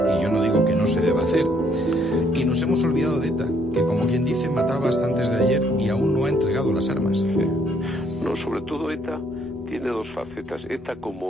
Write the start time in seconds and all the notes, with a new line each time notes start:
Already playing: C2 G2 C4 E4 C5 D5 E5 F#5
0.05 G4 E5
0.31 E4
0.55 A1 C5
0.84 E2
0.97 A4
1.07 C4 B4
1.23 A4
1.33 E4 B4
1.59 C4 A4
1.87 E4
2.11 E2 A4
2.41 B2
2.68 B3 G4
2.95 E4
3.23 B3
3.49 E4
3.76 E2 B4
4.01 B2
4.30 B3 F#4
4.56 G3 E5
4.84 B3 F#4 D5
5.12 B2
5.40 C2 C5
5.71 G2
6.00 E4 G4
6.32 G3 A4
6.64 E4 G4
6.99 G2
7.35 E2 B2 G3 B3 E4